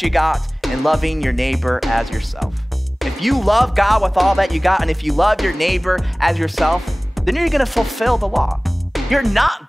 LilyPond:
<<
  \new Staff \with { instrumentName = "Analog synth bass" } { \clef bass \time 4/4 \key c \minor \tempo 4 = 101 ees,,8 ees,,8 ees,,8 ees,,8 ees,,8 ees,8 ees,,8 ees,,8 | c,8 c,8 c,8 c,8 c,8 g,,8 c,8 c,8 | g,,8 g,,8 g,,8 g,,8 g,,8 g,8 g,,8 g,,8 | f,,8 f,,8 f,,8 f,,8 f,,8 f,8 f,,8 f,,8 | }
  \new DrumStaff \with { instrumentName = "Drums" } \drummode { \time 4/4 <hh bd>16 hh16 hho16 hh16 <hh sn>16 hh16 <hho bd>16 hh16 <hh bd>16 hh16 hho16 hh16 <hh sn>16 hh16 <hho bd>16 hh16 | <hh bd>16 hh16 hho16 hh16 <hh sn>16 hh16 <hho bd>16 hh16 <hh bd>16 hh16 <hho bd>16 hh16 <hh sn>16 hh16 hho16 hh16 | <hh bd>16 hh16 hho16 hh16 <hh sn>16 hh16 <hho bd>16 hh16 <hh bd>16 hh16 hho16 hh16 <hh sn>16 hh16 <hho bd>16 hh16 | <hh bd>16 hh16 hho16 hh16 <hh sn>16 hh16 <hho bd>16 hh16 <hh bd>16 hh16 <hho bd>16 hh16 <hh sn>16 hh16 hho16 hh16 | }
>>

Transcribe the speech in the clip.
you got and loving your neighbor as yourself. If you love God with all that you got, and if you love your neighbor as yourself, then you're going to fulfill the law. You're not